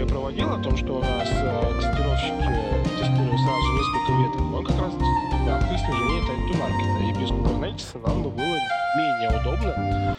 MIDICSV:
0, 0, Header, 1, 6, 480
1, 0, Start_track
1, 0, Tempo, 614754
1, 68, Time_signature, 6, 3, 24, 8
1, 7924, End_track
2, 0, Start_track
2, 0, Title_t, "Violin"
2, 0, Program_c, 0, 40
2, 798, Note_on_c, 0, 79, 95
2, 933, Note_on_c, 0, 76, 96
2, 945, Note_off_c, 0, 79, 0
2, 1060, Note_on_c, 0, 77, 90
2, 1072, Note_off_c, 0, 76, 0
2, 1174, Note_on_c, 0, 69, 75
2, 1186, Note_off_c, 0, 77, 0
2, 1278, Note_on_c, 0, 74, 93
2, 1289, Note_off_c, 0, 69, 0
2, 1423, Note_on_c, 0, 77, 103
2, 1435, Note_off_c, 0, 74, 0
2, 1532, Note_on_c, 0, 75, 91
2, 1544, Note_off_c, 0, 77, 0
2, 1648, Note_on_c, 0, 77, 85
2, 1659, Note_off_c, 0, 75, 0
2, 1754, Note_on_c, 0, 79, 96
2, 1766, Note_off_c, 0, 77, 0
2, 1885, Note_on_c, 0, 80, 86
2, 1897, Note_off_c, 0, 79, 0
2, 2010, Note_on_c, 0, 81, 95
2, 2021, Note_off_c, 0, 80, 0
2, 2128, Note_on_c, 0, 72, 81
2, 2140, Note_off_c, 0, 81, 0
2, 2226, Note_on_c, 0, 75, 100
2, 2238, Note_off_c, 0, 72, 0
2, 2359, Note_on_c, 0, 79, 89
2, 2371, Note_off_c, 0, 75, 0
2, 2484, Note_on_c, 0, 81, 83
2, 2496, Note_off_c, 0, 79, 0
2, 2599, Note_on_c, 0, 82, 98
2, 2611, Note_off_c, 0, 81, 0
2, 2719, Note_on_c, 0, 84, 116
2, 2731, Note_off_c, 0, 82, 0
2, 2849, Note_on_c, 0, 86, 97
2, 2861, Note_off_c, 0, 84, 0
2, 2960, Note_on_c, 0, 87, 111
2, 2972, Note_off_c, 0, 86, 0
2, 3070, Note_off_c, 0, 87, 0
2, 3075, Note_on_c, 0, 82, 97
2, 3145, Note_off_c, 0, 82, 0
2, 3915, Note_on_c, 0, 82, 87
2, 4032, Note_on_c, 0, 81, 89
2, 4043, Note_off_c, 0, 82, 0
2, 4157, Note_on_c, 0, 79, 97
2, 4168, Note_off_c, 0, 81, 0
2, 4285, Note_on_c, 0, 77, 88
2, 4297, Note_off_c, 0, 79, 0
2, 4405, Note_on_c, 0, 76, 91
2, 4417, Note_off_c, 0, 77, 0
2, 4486, Note_on_c, 0, 79, 89
2, 4498, Note_off_c, 0, 76, 0
2, 4564, Note_on_c, 0, 82, 91
2, 4576, Note_off_c, 0, 79, 0
2, 4627, Note_on_c, 0, 86, 120
2, 4639, Note_off_c, 0, 82, 0
2, 4758, Note_on_c, 0, 84, 99
2, 4770, Note_off_c, 0, 86, 0
2, 4885, Note_on_c, 0, 82, 100
2, 4896, Note_off_c, 0, 84, 0
2, 5836, Note_off_c, 0, 82, 0
2, 6548, Note_on_c, 0, 79, 119
2, 6792, Note_on_c, 0, 77, 113
2, 6804, Note_off_c, 0, 79, 0
2, 7284, Note_on_c, 0, 74, 95
2, 7296, Note_off_c, 0, 77, 0
2, 7524, Note_on_c, 0, 77, 94
2, 7536, Note_off_c, 0, 74, 0
2, 7924, Note_off_c, 0, 77, 0
2, 7924, End_track
3, 0, Start_track
3, 0, Title_t, "Tine electric piano"
3, 0, Program_c, 1, 4
3, 0, Note_on_c, 1, 55, 75
3, 0, Note_on_c, 1, 58, 72
3, 0, Note_on_c, 1, 60, 72
3, 0, Note_on_c, 1, 65, 74
3, 0, Note_on_c, 1, 69, 83
3, 276, Note_off_c, 1, 55, 0
3, 276, Note_off_c, 1, 58, 0
3, 277, Note_off_c, 1, 60, 0
3, 280, Note_off_c, 1, 69, 0
3, 281, Note_off_c, 1, 65, 0
3, 300, Note_on_c, 1, 55, 91
3, 301, Note_on_c, 1, 58, 85
3, 304, Note_on_c, 1, 60, 81
3, 310, Note_on_c, 1, 65, 83
3, 314, Note_on_c, 1, 72, 110
3, 756, Note_off_c, 1, 55, 0
3, 757, Note_off_c, 1, 58, 0
3, 758, Note_off_c, 1, 60, 0
3, 761, Note_off_c, 1, 65, 0
3, 763, Note_off_c, 1, 72, 0
3, 785, Note_on_c, 1, 55, 79
3, 789, Note_on_c, 1, 60, 74
3, 790, Note_on_c, 1, 58, 71
3, 798, Note_on_c, 1, 65, 74
3, 800, Note_on_c, 1, 67, 84
3, 1239, Note_off_c, 1, 55, 0
3, 1241, Note_off_c, 1, 60, 0
3, 1242, Note_off_c, 1, 58, 0
3, 1245, Note_off_c, 1, 65, 0
3, 1246, Note_off_c, 1, 67, 0
3, 1260, Note_on_c, 1, 55, 78
3, 1261, Note_on_c, 1, 58, 64
3, 1267, Note_on_c, 1, 60, 72
3, 1269, Note_on_c, 1, 70, 82
3, 1270, Note_on_c, 1, 65, 66
3, 1504, Note_off_c, 1, 55, 0
3, 1505, Note_off_c, 1, 58, 0
3, 1507, Note_off_c, 1, 60, 0
3, 1509, Note_off_c, 1, 65, 0
3, 1509, Note_off_c, 1, 70, 0
3, 1736, Note_on_c, 1, 53, 75
3, 1737, Note_on_c, 1, 60, 70
3, 1740, Note_on_c, 1, 62, 77
3, 1743, Note_on_c, 1, 70, 94
3, 1744, Note_on_c, 1, 63, 73
3, 2194, Note_off_c, 1, 53, 0
3, 2195, Note_off_c, 1, 60, 0
3, 2196, Note_off_c, 1, 62, 0
3, 2198, Note_off_c, 1, 63, 0
3, 2198, Note_off_c, 1, 70, 0
3, 2211, Note_on_c, 1, 53, 79
3, 2212, Note_on_c, 1, 60, 66
3, 2215, Note_on_c, 1, 62, 70
3, 2220, Note_on_c, 1, 63, 75
3, 2220, Note_on_c, 1, 72, 81
3, 2672, Note_off_c, 1, 53, 0
3, 2672, Note_off_c, 1, 60, 0
3, 2673, Note_off_c, 1, 62, 0
3, 2676, Note_off_c, 1, 63, 0
3, 2676, Note_off_c, 1, 72, 0
3, 2689, Note_on_c, 1, 53, 62
3, 2690, Note_on_c, 1, 62, 61
3, 2694, Note_on_c, 1, 60, 57
3, 2699, Note_on_c, 1, 63, 57
3, 2699, Note_on_c, 1, 70, 66
3, 3151, Note_off_c, 1, 53, 0
3, 3151, Note_off_c, 1, 62, 0
3, 3153, Note_off_c, 1, 60, 0
3, 3156, Note_off_c, 1, 63, 0
3, 3156, Note_off_c, 1, 70, 0
3, 3175, Note_on_c, 1, 53, 82
3, 3181, Note_on_c, 1, 62, 74
3, 3182, Note_on_c, 1, 60, 76
3, 3183, Note_on_c, 1, 63, 73
3, 3186, Note_on_c, 1, 67, 84
3, 3634, Note_off_c, 1, 53, 0
3, 3637, Note_off_c, 1, 60, 0
3, 3637, Note_off_c, 1, 62, 0
3, 3638, Note_off_c, 1, 63, 0
3, 3639, Note_off_c, 1, 67, 0
3, 3650, Note_on_c, 1, 53, 99
3, 3655, Note_on_c, 1, 60, 92
3, 3656, Note_on_c, 1, 62, 85
3, 3661, Note_on_c, 1, 65, 108
3, 3662, Note_on_c, 1, 63, 88
3, 4111, Note_off_c, 1, 53, 0
3, 4114, Note_off_c, 1, 60, 0
3, 4114, Note_off_c, 1, 62, 0
3, 4116, Note_off_c, 1, 65, 0
3, 4117, Note_off_c, 1, 63, 0
3, 4136, Note_on_c, 1, 53, 78
3, 4141, Note_on_c, 1, 60, 68
3, 4141, Note_on_c, 1, 62, 71
3, 4144, Note_on_c, 1, 63, 73
3, 4149, Note_on_c, 1, 67, 82
3, 4382, Note_off_c, 1, 53, 0
3, 4384, Note_off_c, 1, 62, 0
3, 4385, Note_off_c, 1, 60, 0
3, 4386, Note_off_c, 1, 63, 0
3, 4389, Note_off_c, 1, 67, 0
3, 4610, Note_on_c, 1, 55, 82
3, 4616, Note_on_c, 1, 58, 79
3, 4617, Note_on_c, 1, 65, 79
3, 4618, Note_on_c, 1, 60, 77
3, 4624, Note_on_c, 1, 69, 94
3, 5071, Note_off_c, 1, 55, 0
3, 5074, Note_off_c, 1, 58, 0
3, 5075, Note_off_c, 1, 60, 0
3, 5075, Note_off_c, 1, 65, 0
3, 5078, Note_off_c, 1, 69, 0
3, 5094, Note_on_c, 1, 55, 84
3, 5099, Note_on_c, 1, 58, 77
3, 5101, Note_on_c, 1, 65, 69
3, 5105, Note_on_c, 1, 60, 75
3, 5108, Note_on_c, 1, 72, 92
3, 5553, Note_off_c, 1, 55, 0
3, 5556, Note_off_c, 1, 58, 0
3, 5557, Note_off_c, 1, 65, 0
3, 5559, Note_off_c, 1, 60, 0
3, 5560, Note_off_c, 1, 72, 0
3, 5578, Note_on_c, 1, 55, 79
3, 5582, Note_on_c, 1, 58, 78
3, 5585, Note_on_c, 1, 60, 74
3, 5585, Note_on_c, 1, 65, 80
3, 5589, Note_on_c, 1, 70, 92
3, 5802, Note_off_c, 1, 55, 0
3, 5803, Note_off_c, 1, 58, 0
3, 5812, Note_on_c, 1, 55, 91
3, 5812, Note_on_c, 1, 58, 105
3, 5813, Note_on_c, 1, 62, 100
3, 5826, Note_off_c, 1, 60, 0
3, 5826, Note_off_c, 1, 65, 0
3, 5829, Note_off_c, 1, 70, 0
3, 5895, Note_off_c, 1, 55, 0
3, 5895, Note_off_c, 1, 58, 0
3, 5896, Note_off_c, 1, 62, 0
3, 6303, Note_on_c, 1, 55, 101
3, 6304, Note_on_c, 1, 58, 96
3, 6306, Note_on_c, 1, 62, 94
3, 6382, Note_off_c, 1, 55, 0
3, 6383, Note_off_c, 1, 58, 0
3, 6383, Note_off_c, 1, 62, 0
3, 7621, Note_on_c, 1, 51, 65
3, 7622, Note_on_c, 1, 58, 62
3, 7631, Note_on_c, 1, 60, 67
3, 7633, Note_on_c, 1, 62, 71
3, 7636, Note_on_c, 1, 67, 79
3, 7924, Note_off_c, 1, 51, 0
3, 7924, Note_off_c, 1, 58, 0
3, 7924, Note_off_c, 1, 60, 0
3, 7924, Note_off_c, 1, 62, 0
3, 7924, Note_off_c, 1, 67, 0
3, 7924, End_track
4, 0, Start_track
4, 0, Title_t, "Fingered electric bass"
4, 0, Program_c, 2, 33
4, 310, Note_on_c, 2, 43, 92
4, 405, Note_off_c, 2, 43, 0
4, 551, Note_on_c, 2, 34, 99
4, 645, Note_off_c, 2, 34, 0
4, 796, Note_on_c, 2, 31, 87
4, 888, Note_off_c, 2, 31, 0
4, 1035, Note_on_c, 2, 31, 89
4, 1128, Note_off_c, 2, 31, 0
4, 1272, Note_on_c, 2, 34, 85
4, 1462, Note_off_c, 2, 34, 0
4, 1507, Note_on_c, 2, 36, 92
4, 1699, Note_off_c, 2, 36, 0
4, 1874, Note_on_c, 2, 36, 83
4, 1967, Note_off_c, 2, 36, 0
4, 2114, Note_on_c, 2, 36, 91
4, 2207, Note_off_c, 2, 36, 0
4, 2354, Note_on_c, 2, 48, 85
4, 2542, Note_off_c, 2, 48, 0
4, 2593, Note_on_c, 2, 48, 71
4, 2687, Note_off_c, 2, 48, 0
4, 2821, Note_on_c, 2, 36, 81
4, 2919, Note_off_c, 2, 36, 0
4, 3189, Note_on_c, 2, 48, 97
4, 3284, Note_off_c, 2, 48, 0
4, 3421, Note_on_c, 2, 39, 102
4, 3519, Note_off_c, 2, 39, 0
4, 3664, Note_on_c, 2, 36, 85
4, 3761, Note_off_c, 2, 36, 0
4, 3904, Note_on_c, 2, 36, 99
4, 4001, Note_off_c, 2, 36, 0
4, 4151, Note_on_c, 2, 36, 88
4, 4341, Note_off_c, 2, 36, 0
4, 4382, Note_on_c, 2, 31, 97
4, 4575, Note_off_c, 2, 31, 0
4, 4746, Note_on_c, 2, 31, 88
4, 4842, Note_off_c, 2, 31, 0
4, 4981, Note_on_c, 2, 31, 91
4, 5079, Note_off_c, 2, 31, 0
4, 5221, Note_on_c, 2, 43, 93
4, 5415, Note_off_c, 2, 43, 0
4, 5464, Note_on_c, 2, 43, 81
4, 5561, Note_off_c, 2, 43, 0
4, 5699, Note_on_c, 2, 31, 83
4, 5798, Note_off_c, 2, 31, 0
4, 5824, Note_on_c, 2, 31, 95
4, 5915, Note_off_c, 2, 31, 0
4, 6297, Note_on_c, 2, 31, 114
4, 6391, Note_off_c, 2, 31, 0
4, 7263, Note_on_c, 2, 36, 88
4, 7552, Note_off_c, 2, 36, 0
4, 7623, Note_on_c, 2, 43, 73
4, 7866, Note_on_c, 2, 36, 85
4, 7878, Note_off_c, 2, 43, 0
4, 7924, Note_off_c, 2, 36, 0
4, 7924, End_track
5, 0, Start_track
5, 0, Title_t, "Muted fingered electric bass strokes"
5, 197, Note_on_c, 9, 29, 39
5, 275, Note_off_c, 9, 29, 0
5, 912, Note_on_c, 9, 29, 39
5, 990, Note_off_c, 9, 29, 0
5, 2715, Note_on_c, 9, 29, 37
5, 2793, Note_off_c, 9, 29, 0
5, 3070, Note_on_c, 9, 29, 40
5, 3148, Note_off_c, 9, 29, 0
5, 5583, Note_on_c, 9, 29, 38
5, 5661, Note_off_c, 9, 29, 0
5, 7924, End_track
6, 0, Start_track
6, 0, Title_t, "Drums"
6, 66, Note_on_c, 9, 51, 84
6, 67, Note_on_c, 9, 36, 115
6, 144, Note_off_c, 9, 51, 0
6, 145, Note_off_c, 9, 36, 0
6, 306, Note_on_c, 9, 51, 66
6, 384, Note_off_c, 9, 51, 0
6, 549, Note_on_c, 9, 36, 75
6, 551, Note_on_c, 9, 51, 58
6, 628, Note_off_c, 9, 36, 0
6, 629, Note_off_c, 9, 51, 0
6, 800, Note_on_c, 9, 38, 59
6, 878, Note_off_c, 9, 38, 0
6, 1026, Note_on_c, 9, 48, 77
6, 1104, Note_off_c, 9, 48, 0
6, 1144, Note_on_c, 9, 47, 73
6, 1222, Note_off_c, 9, 47, 0
6, 1267, Note_on_c, 9, 45, 98
6, 1345, Note_off_c, 9, 45, 0
6, 1506, Note_on_c, 9, 51, 88
6, 1509, Note_on_c, 9, 36, 109
6, 1584, Note_off_c, 9, 51, 0
6, 1587, Note_off_c, 9, 36, 0
6, 1743, Note_on_c, 9, 51, 61
6, 1821, Note_off_c, 9, 51, 0
6, 1987, Note_on_c, 9, 36, 69
6, 1988, Note_on_c, 9, 51, 60
6, 2065, Note_off_c, 9, 36, 0
6, 2066, Note_off_c, 9, 51, 0
6, 2222, Note_on_c, 9, 51, 79
6, 2231, Note_on_c, 9, 38, 104
6, 2300, Note_off_c, 9, 51, 0
6, 2309, Note_off_c, 9, 38, 0
6, 2463, Note_on_c, 9, 51, 58
6, 2541, Note_off_c, 9, 51, 0
6, 2703, Note_on_c, 9, 51, 61
6, 2781, Note_off_c, 9, 51, 0
6, 2943, Note_on_c, 9, 36, 111
6, 2944, Note_on_c, 9, 51, 78
6, 3021, Note_off_c, 9, 36, 0
6, 3022, Note_off_c, 9, 51, 0
6, 3182, Note_on_c, 9, 51, 58
6, 3260, Note_off_c, 9, 51, 0
6, 3423, Note_on_c, 9, 36, 70
6, 3423, Note_on_c, 9, 51, 60
6, 3501, Note_off_c, 9, 36, 0
6, 3501, Note_off_c, 9, 51, 0
6, 3658, Note_on_c, 9, 51, 76
6, 3667, Note_on_c, 9, 38, 101
6, 3736, Note_off_c, 9, 51, 0
6, 3745, Note_off_c, 9, 38, 0
6, 3901, Note_on_c, 9, 51, 57
6, 3980, Note_off_c, 9, 51, 0
6, 4145, Note_on_c, 9, 51, 67
6, 4224, Note_off_c, 9, 51, 0
6, 4382, Note_on_c, 9, 36, 118
6, 4382, Note_on_c, 9, 51, 93
6, 4460, Note_off_c, 9, 36, 0
6, 4460, Note_off_c, 9, 51, 0
6, 4621, Note_on_c, 9, 51, 60
6, 4699, Note_off_c, 9, 51, 0
6, 4860, Note_on_c, 9, 36, 72
6, 4863, Note_on_c, 9, 51, 63
6, 4938, Note_off_c, 9, 36, 0
6, 4941, Note_off_c, 9, 51, 0
6, 5096, Note_on_c, 9, 51, 85
6, 5106, Note_on_c, 9, 38, 110
6, 5174, Note_off_c, 9, 51, 0
6, 5184, Note_off_c, 9, 38, 0
6, 5339, Note_on_c, 9, 51, 61
6, 5417, Note_off_c, 9, 51, 0
6, 5580, Note_on_c, 9, 51, 64
6, 5658, Note_off_c, 9, 51, 0
6, 5820, Note_on_c, 9, 36, 90
6, 5827, Note_on_c, 9, 38, 98
6, 5898, Note_off_c, 9, 36, 0
6, 5905, Note_off_c, 9, 38, 0
6, 6299, Note_on_c, 9, 36, 86
6, 6308, Note_on_c, 9, 38, 93
6, 6377, Note_off_c, 9, 36, 0
6, 6386, Note_off_c, 9, 38, 0
6, 7260, Note_on_c, 9, 36, 97
6, 7260, Note_on_c, 9, 42, 78
6, 7338, Note_off_c, 9, 36, 0
6, 7338, Note_off_c, 9, 42, 0
6, 7504, Note_on_c, 9, 42, 57
6, 7582, Note_off_c, 9, 42, 0
6, 7742, Note_on_c, 9, 36, 67
6, 7744, Note_on_c, 9, 42, 56
6, 7820, Note_off_c, 9, 36, 0
6, 7822, Note_off_c, 9, 42, 0
6, 7924, End_track
0, 0, End_of_file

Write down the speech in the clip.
я проводил о том, что у нас э, тестировщики тестируют сразу несколько веток, он как раз в рамках снижения time to market. И без Kubernetes нам бы было менее удобно